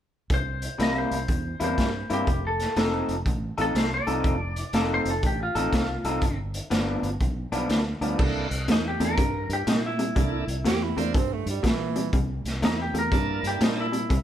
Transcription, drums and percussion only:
0.30 kick medium
0.30 closed hi-hat medium
0.62 closed hi-hat soft
0.80 snare medium
0.80 closed hi-hat medium
1.11 closed hi-hat medium
1.28 kick medium
1.28 closed hi-hat medium
1.60 closed hi-hat medium
1.78 kick medium
1.78 snare medium
1.78 closed hi-hat medium
2.10 closed hi-hat soft
2.27 kick medium
2.27 closed hi-hat medium
2.60 snare soft
2.60 closed hi-hat soft
2.76 snare medium
2.76 closed hi-hat medium
3.09 closed hi-hat soft
3.26 kick medium
3.26 closed hi-hat medium
3.58 closed hi-hat soft
3.75 snare medium
3.75 closed hi-hat medium
4.07 closed hi-hat soft
4.24 kick medium
4.24 closed hi-hat medium
4.56 closed hi-hat soft
4.73 snare medium
4.73 closed hi-hat medium
5.05 closed hi-hat medium
5.23 kick medium
5.23 closed hi-hat medium
5.55 closed hi-hat soft
5.73 kick medium
5.73 snare medium
5.73 closed hi-hat medium
6.05 closed hi-hat medium
6.22 kick medium
6.22 closed hi-hat medium
6.54 closed hi-hat medium
6.71 snare medium
6.71 closed hi-hat medium
7.03 closed hi-hat soft
7.20 kick medium
7.20 closed hi-hat medium
7.52 closed hi-hat soft
7.69 snare loud
7.69 closed hi-hat medium
8.02 closed hi-hat soft
8.19 kick medium
8.19 crash medium
8.51 closed hi-hat soft
8.68 snare medium
8.68 closed hi-hat medium
9.00 closed hi-hat medium
9.18 kick medium
9.18 closed hi-hat medium
9.50 closed hi-hat medium
9.67 snare loud
9.67 closed hi-hat medium
9.99 closed hi-hat medium
10.16 kick medium
10.16 closed hi-hat medium
10.48 closed hi-hat soft
10.65 snare medium
10.65 closed hi-hat medium
10.98 closed hi-hat medium
11.14 kick loud
11.14 closed hi-hat medium
11.47 closed hi-hat soft
11.64 kick medium
11.64 snare medium
11.64 closed hi-hat medium
11.96 closed hi-hat medium
12.13 kick medium
12.13 closed hi-hat medium
12.45 snare soft
12.45 closed hi-hat medium
12.62 snare loud
12.62 closed hi-hat medium
12.95 closed hi-hat medium
13.12 kick medium
13.12 closed hi-hat medium
13.44 closed hi-hat medium
13.61 snare loud
13.61 closed hi-hat medium
13.93 closed hi-hat medium
14.10 kick medium
14.10 closed hi-hat medium

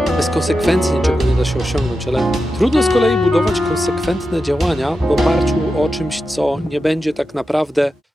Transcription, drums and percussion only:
0.06 kick soft
0.06 hi-hat pedal soft
0.06 ride medium
0.64 kick soft
0.64 ride medium
1.03 kick medium
1.20 hi-hat pedal soft
1.20 ride medium
1.59 snare soft
1.59 ride soft
1.77 kick soft
1.77 ride medium
2.17 snare soft
2.33 kick soft
2.33 hi-hat pedal medium
2.33 ride medium
2.73 ride soft
2.90 kick soft
2.90 ride medium
3.47 kick soft
3.47 hi-hat pedal soft
3.47 ride medium
3.86 ride soft
4.03 kick soft
4.03 ride medium
4.60 kick soft
4.60 snare soft
4.60 hi-hat pedal medium
4.60 ride medium
5.00 kick soft
5.18 snare medium
5.18 ride bell medium

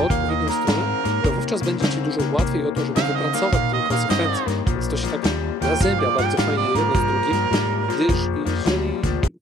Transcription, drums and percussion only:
0.10 kick loud
0.10 closed hi-hat medium
0.47 snare soft
0.47 closed hi-hat medium
0.67 snare loud
0.67 closed hi-hat medium
1.05 snare soft
1.05 closed hi-hat medium
1.24 kick loud
1.24 closed hi-hat medium
1.63 snare soft
1.63 closed hi-hat medium
1.82 snare loud
1.82 closed hi-hat medium
2.19 snare soft
2.19 closed hi-hat medium
2.39 kick loud
2.39 closed hi-hat medium
2.76 snare soft
2.76 closed hi-hat medium
2.96 snare loud
2.96 closed hi-hat medium
3.33 snare soft
3.33 closed hi-hat medium
3.52 kick loud
3.52 closed hi-hat medium
3.90 snare soft
3.90 closed hi-hat medium
4.10 snare loud
4.10 closed hi-hat medium
4.48 snare soft
4.48 closed hi-hat medium
4.67 kick loud
4.67 closed hi-hat medium
5.04 snare soft
5.04 closed hi-hat medium
5.24 snare loud
5.24 closed hi-hat medium
5.62 snare soft
5.62 closed hi-hat medium
5.81 kick loud
5.81 closed hi-hat medium
6.18 snare soft
6.18 closed hi-hat medium
6.37 snare loud
6.37 closed hi-hat medium
6.75 snare soft
6.75 closed hi-hat medium
6.94 kick loud
6.94 closed hi-hat medium
7.33 snare soft
7.33 closed hi-hat medium
7.53 snare loud
7.53 closed hi-hat medium
7.90 snare soft
7.90 closed hi-hat medium
8.09 kick loud
8.09 closed hi-hat medium
8.46 snare soft
8.46 closed hi-hat medium
8.66 snare loud
8.66 closed hi-hat medium
9.03 kick medium
9.03 snare soft
9.03 closed hi-hat medium
9.23 kick loud
9.23 closed hi-hat medium

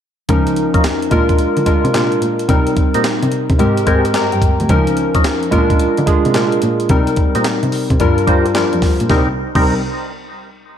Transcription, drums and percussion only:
0.29 kick loud
0.29 closed hi-hat medium
0.47 closed hi-hat medium
0.56 closed hi-hat medium
0.74 kick loud
0.74 closed hi-hat medium
0.84 snare loud
0.84 clap medium
0.84 closed hi-hat medium
1.02 closed hi-hat medium
1.11 kick medium
1.11 closed hi-hat medium
1.29 kick medium
1.29 closed hi-hat medium
1.39 closed hi-hat medium
1.57 closed hi-hat medium
1.66 kick medium
1.66 closed hi-hat medium
1.85 closed hi-hat medium
1.94 snare loud
1.94 clap medium
1.94 closed hi-hat medium
2.12 closed hi-hat soft
2.22 closed hi-hat medium
2.39 closed hi-hat medium
2.49 kick loud
2.49 closed hi-hat medium
2.67 closed hi-hat medium
2.77 kick medium
2.77 closed hi-hat medium
2.94 closed hi-hat medium
3.04 snare loud
3.04 clap medium
3.04 closed hi-hat medium
3.23 closed hi-hat medium
3.32 closed hi-hat medium
3.50 kick loud
3.50 closed hi-hat soft
3.59 closed hi-hat medium
3.77 closed hi-hat medium
3.87 kick medium
3.87 closed hi-hat medium
4.05 closed hi-hat medium
4.14 snare loud
4.14 clap medium
4.14 closed hi-hat medium
4.32 closed hi-hat soft
4.42 kick medium
4.42 closed hi-hat medium
4.60 closed hi-hat medium
4.69 kick loud
4.69 closed hi-hat medium
4.87 closed hi-hat medium
4.97 closed hi-hat medium
5.15 kick loud
5.15 closed hi-hat medium
5.24 snare loud
5.24 clap medium
5.24 closed hi-hat medium
5.43 closed hi-hat soft
5.52 kick medium
5.52 closed hi-hat medium
5.70 kick medium
5.70 closed hi-hat medium
5.79 closed hi-hat medium
5.97 closed hi-hat medium
6.07 kick medium
6.07 closed hi-hat medium
6.25 closed hi-hat medium
6.34 snare loud
6.34 clap medium
6.34 closed hi-hat medium
6.52 closed hi-hat soft
6.62 closed hi-hat medium
6.80 closed hi-hat medium
6.89 kick loud
6.89 closed hi-hat medium
7.07 closed hi-hat medium
7.16 kick medium
7.16 closed hi-hat medium
7.35 closed hi-hat medium
7.44 snare loud
7.44 clap medium
7.44 closed hi-hat medium
7.63 closed hi-hat soft
7.72 open hi-hat medium
7.90 kick medium
7.90 closed hi-hat medium
8.00 kick loud
8.00 closed hi-hat medium
8.18 closed hi-hat medium
8.28 kick loud
8.28 closed hi-hat medium
8.46 closed hi-hat medium
8.55 snare loud
8.55 clap medium
8.55 closed hi-hat medium
8.73 closed hi-hat soft
8.82 kick medium
8.82 snare medium
8.82 open hi-hat medium
9.00 closed hi-hat medium
9.10 kick loud
9.10 snare medium
9.55 kick loud
9.55 crash medium

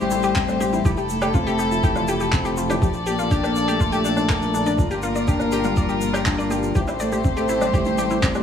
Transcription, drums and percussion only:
0.11 shaker loud
0.23 shaker medium
0.36 kick loud
0.36 clap medium
0.36 shaker medium
0.48 low woodblock medium
0.48 shaker soft
0.61 shaker medium
0.73 shaker soft
0.85 kick loud
0.85 shaker medium
0.97 shaker soft
1.09 shaker medium
1.22 low woodblock medium
1.22 shaker soft
1.34 kick loud
1.34 shaker medium
1.47 shaker soft
1.59 shaker medium
1.72 shaker medium
1.83 kick loud
1.83 shaker medium
1.96 low woodblock medium
1.96 shaker soft
2.08 shaker medium
2.20 shaker soft
2.32 kick loud
2.32 clap medium
2.32 shaker medium
2.45 shaker soft
2.57 shaker medium
2.70 low woodblock medium
2.70 shaker medium
2.82 kick loud
2.82 shaker medium
2.93 shaker soft
3.07 shaker medium
3.19 shaker medium
3.31 kick loud
3.31 shaker medium
3.44 low woodblock medium
3.44 shaker soft
3.56 shaker medium
3.69 shaker soft
3.80 kick loud
3.80 shaker medium
3.92 shaker soft
4.05 shaker medium
4.17 low woodblock medium
4.17 shaker soft
4.29 kick loud
4.29 clap medium
4.29 shaker medium
4.42 shaker soft
4.54 shaker medium
4.66 shaker medium
4.79 kick loud
4.79 shaker medium
4.91 shaker soft
5.02 shaker medium
5.16 shaker medium
5.28 kick loud
5.28 shaker medium
5.39 low woodblock medium
5.39 shaker soft
5.52 shaker medium
5.64 shaker soft
5.77 kick loud
5.77 shaker medium
5.89 shaker soft
6.01 shaker medium
6.14 low woodblock medium
6.14 shaker medium
6.26 kick loud
6.26 clap medium
6.26 shaker medium
6.39 shaker soft
6.51 shaker medium
6.63 shaker soft
6.75 kick loud
6.75 shaker medium
6.88 low woodblock medium
6.88 shaker soft
7.00 shaker medium
7.12 shaker soft
7.24 kick medium
7.24 shaker medium
7.37 shaker soft
7.49 shaker medium
7.61 low woodblock medium
7.61 shaker medium
7.74 kick loud
7.74 shaker medium
7.85 shaker soft
7.98 shaker medium
8.10 shaker soft
8.23 kick loud
8.23 clap medium
8.23 shaker medium
8.34 low woodblock medium
8.34 shaker soft

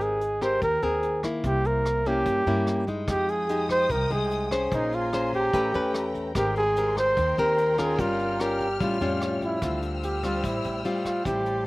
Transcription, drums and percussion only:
0.00 closed hi-hat soft
0.21 closed hi-hat soft
0.41 kick soft
0.41 cross-stick soft
0.41 closed hi-hat soft
0.62 kick medium
0.62 closed hi-hat soft
0.82 closed hi-hat soft
1.03 closed hi-hat soft
1.23 kick soft
1.23 cross-stick medium
1.23 closed hi-hat soft
1.44 kick medium
1.44 closed hi-hat soft
1.65 closed hi-hat soft
1.85 cross-stick medium
1.85 closed hi-hat soft
2.05 kick soft
2.05 closed hi-hat soft
2.26 kick medium
2.26 closed hi-hat soft
2.46 closed hi-hat soft
2.67 cross-stick medium
2.67 closed hi-hat soft
2.87 kick soft
2.87 closed hi-hat soft
3.08 kick medium
3.08 cross-stick medium
3.08 closed hi-hat soft
3.28 closed hi-hat soft
3.49 closed hi-hat soft
3.69 kick soft
3.69 cross-stick medium
3.69 closed hi-hat soft
3.90 kick medium
3.90 closed hi-hat soft
4.10 closed hi-hat soft
4.31 closed hi-hat soft
4.51 kick soft
4.51 cross-stick medium
4.51 closed hi-hat soft
4.72 kick medium
4.72 closed hi-hat soft
4.92 closed hi-hat soft
5.13 cross-stick medium
5.13 closed hi-hat soft
5.33 kick soft
5.33 closed hi-hat soft
5.53 kick medium
5.53 closed hi-hat soft
5.74 closed hi-hat soft
5.94 cross-stick medium
5.94 closed hi-hat soft
6.15 kick soft
6.15 closed hi-hat soft
6.35 kick medium
6.35 cross-stick medium
6.35 closed hi-hat soft
6.56 closed hi-hat soft
6.76 closed hi-hat soft
6.97 kick soft
6.97 cross-stick medium
6.97 closed hi-hat soft
7.17 kick medium
7.17 closed hi-hat soft
7.38 closed hi-hat soft
7.58 closed hi-hat soft
7.78 kick soft
7.78 cross-stick medium
7.78 closed hi-hat soft
7.99 kick medium
7.99 closed hi-hat soft
8.19 closed hi-hat soft
8.40 cross-stick medium
8.40 closed hi-hat soft
8.60 kick soft
8.60 closed hi-hat soft
8.80 kick medium
8.80 closed hi-hat soft
9.01 closed hi-hat soft
9.21 cross-stick medium
9.21 closed hi-hat soft
9.42 kick soft
9.42 closed hi-hat soft
9.62 kick medium
9.62 cross-stick medium
9.62 closed hi-hat medium
9.82 closed hi-hat soft
10.03 closed hi-hat soft
10.23 kick soft
10.23 cross-stick soft
10.23 closed hi-hat soft
10.44 kick medium
10.44 closed hi-hat medium
10.64 closed hi-hat soft
10.85 closed hi-hat soft
11.05 kick soft
11.05 cross-stick medium
11.05 closed hi-hat soft
11.25 kick medium
11.25 closed hi-hat medium
11.46 closed hi-hat soft

